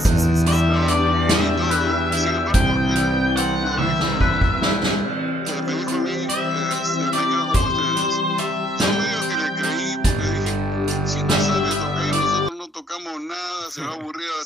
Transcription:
Already playing: B3
0.04 E2 E3 D4 G4 G6, kick, closed hi-hat
0.46 G3 E5, closed hi-hat
0.88 D4 D5 A6, closed hi-hat
1.29 E4 E5 G6, snare, closed hi-hat
1.70 B4, closed hi-hat
2.12 E4 G6, closed hi-hat
2.54 C2 C3 E3 C4 B4 G5 G6, kick, closed hi-hat
2.96 G3, closed hi-hat
3.36 C4 F#5 A6, closed hi-hat
3.78 E4 E5 G6, high tom
4.00 snare
4.21 B4, kick
4.41 kick
4.62 E4 G6, snare
4.83 snare
5.04 C3 E3 C4 G4 G6, crash
5.46 G3, closed hi-hat
5.87 C3 A6, closed hi-hat
6.29 G3 E5 G6, closed hi-hat
6.71 C4, closed hi-hat
7.13 C3 D5 G6, closed hi-hat
7.54 C3 G3 C5 G6, kick, closed hi-hat
7.96 G3, closed hi-hat
8.38 C3 E5 A6, closed hi-hat
8.79 G3 G5 G6, snare, closed hi-hat
9.21 C4, closed hi-hat
9.63 C3 G6, closed hi-hat
10.04 G1 G2 D3 A6, kick, closed hi-hat
10.46 D3, closed hi-hat
10.87 D3 A6, closed hi-hat
11.29 G3 E5 G6, snare, closed hi-hat
11.70 B3, closed hi-hat
12.12 D3 D5 G6, closed hi-hat

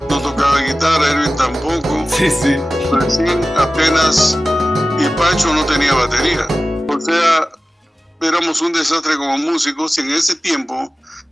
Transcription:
Already playing: C#4 G#4 C#5 E5
0.10 B1 B2 D4 G#4 B4 E5, pandeiro
0.24 G#4 B4 E5, pandeiro
0.38 D4 G#4 C#5, pandeiro
0.51 G#4 B4 E5, pandeiro
0.67 E2 E3 D4 E4 G#4 B4 E5, pandeiro
0.82 G#4 B4 E5, pandeiro
0.96 D4 G#4 C#5, muted cavaquinho stroke, pandeiro
1.09 G#4 B4 E5, pandeiro
1.25 B1 B2 D4, pandeiro
1.40 D4 G#4 B4 C#5 E5, pandeiro
1.53 C#4 D4 G#4 B4 E5, pandeiro
1.68 B1, pandeiro
1.83 A1 A3 C#4 F#4 A4 B4 C#5 E5, pandeiro
1.98 pandeiro
2.12 F#4 A4 B4 C#5 E5, pandeiro
2.26 C#4 F#4 A4 B4 C#5 E5, pandeiro
2.42 E2 E3, pandeiro
2.57 A4 C#5 E5, pandeiro
2.71 C#4 F#4 A4 B4 C#5 E5, pandeiro
2.84 E2 A4 C#5 E5, pandeiro
3.00 A1 A3 C#4 E4 F#4 A4 B4 C#5 E5, pandeiro
3.15 pandeiro
3.29 C#4 F#4 A4 B4 C#5 E5, pandeiro
3.42 F#4 A4 C#5 D5 E5, pandeiro
3.58 C#2 E3, pandeiro
3.73 C#4 F#4 A4 B4 C#5 E5, pandeiro
3.87 F#4 A4 C#5 E5, pandeiro
3.99 A3 C#4 F#4 A4 C#5 D5 E5, pandeiro
4.16 D#2 D#3 F#4 A4 C#5 D#5, pandeiro
4.32 E5, pandeiro
4.45 F#4 A4 C#5 D#5, pandeiro
4.59 A3 C#4 F#4 A4 C#5 D#5, pandeiro
4.75 A2 D#3, pandeiro
4.90 A3 C#4 F#4 A4 C#5 D#5, pandeiro
5.03 F#4 A4 C#5 D#5, pandeiro
5.16 A1 D#4 A4 C5 C#5 D#5, pandeiro
5.32 G#1 G#3 F4 F#4 G#4 C5 D#5, pandeiro
5.48 pandeiro
5.60 F#4 G#4 C5 D#5, pandeiro
5.74 D#4 F#4 G#4 C5 D#5, pandeiro
5.91 F#1 D#3 D#4, pandeiro
6.05 G#4 C5 D#5, pandeiro
6.18 D#4 F#4 G#4 C5 D#5, pandeiro
6.34 G#4 C5 D#5, pandeiro
6.49 A1 A3 C#4 E4 F#4 A4 B4 C#5 E5, pandeiro

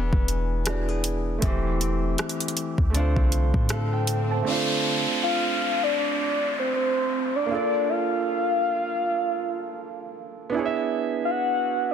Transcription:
Already playing: E1 E3 B3 D4 E4 G#4 D5
0.13 E1, kick
0.28 closed hi-hat
0.65 B3 D4 E4 F#4 G#4, cross-stick, closed hi-hat
0.69 D5
0.89 G#4
1.04 closed hi-hat
1.38 A3 C4, kick, closed hi-hat
1.42 E1 E3 E4 G4, swell
1.48 C5
1.80 C4, closed hi-hat
2.18 cross-stick, closed hi-hat
2.29 closed hi-hat
2.40 closed hi-hat
2.48 closed hi-hat
2.57 closed hi-hat
2.78 D2, kick
2.90 A3 C4
2.94 D3 D4 F4, closed hi-hat
2.99 C5
3.16 C2, kick
3.32 closed hi-hat
3.54 A2, kick
3.69 A4 F5, cross-stick, closed hi-hat
3.93 G5
4.07 closed hi-hat
4.31 C5 A5
4.42 A3 C4, downlifter
4.47 D4 F4
4.52 C5
5.23 F5
5.83 D5
5.99 D5
6.59 C5
6.76 C5
7.36 D5
7.46 A#3 D4
7.51 F4 A4 D5
7.55 D5
7.89 F5
10.50 B3 D4
10.54 E4 G#4
10.59 C#5
10.65 E5
11.25 F5
11.31 F#5

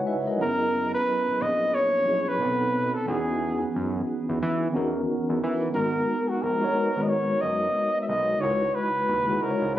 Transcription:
Already playing: C#3 G#3 D#4 E4 F#4 B4 C#5 D#5 F#5 G#5
0.07 B4 E5
0.27 A#4 D#5
0.37 F#3 C#4 E4 G#4
0.42 F#1 B3 A#4
0.94 B4
1.28 A#1
1.41 A#1 D#5
1.74 C#5
2.05 F#3 C#4 E4 G#4
2.10 C#5
2.28 B4
2.39 B1 B2 B3 D#4 A4
2.44 C4
2.94 A4
3.05 E2 E3 B3 C#4 D#4 F#4 G#4
3.10 G#4
3.76 F#2
4.29 E2
4.42 E3
4.72 E3 B3 C#4 D#4 F#4
4.76 E2 A#4
5.10 E2
5.29 E2
5.44 E3
5.73 G#1 G#3 D#4 F#4 A#4
5.77 B3
6.29 F#4
6.42 A#1 A#4
6.59 G#3 D#4 F#4 A#4
6.64 C#5
6.73 G#3 D#4 F#4
6.77 A#4 B4
6.96 G#1
7.03 D#5
7.08 C#5
7.41 F#1 D#5
8.01 E5
8.08 B1 D#5
8.38 C#3 G#3 D#4 E4 F#4 C#5
8.43 C#2 A#4
8.50 B4
8.75 B4
9.09 D#2
9.25 C#3 G#3 D#4 E4 F#4
9.30 G#4
9.39 C#3 G#3 D#4 E4 F#4 A#4
9.43 C5
9.50 C#5
9.62 C#2

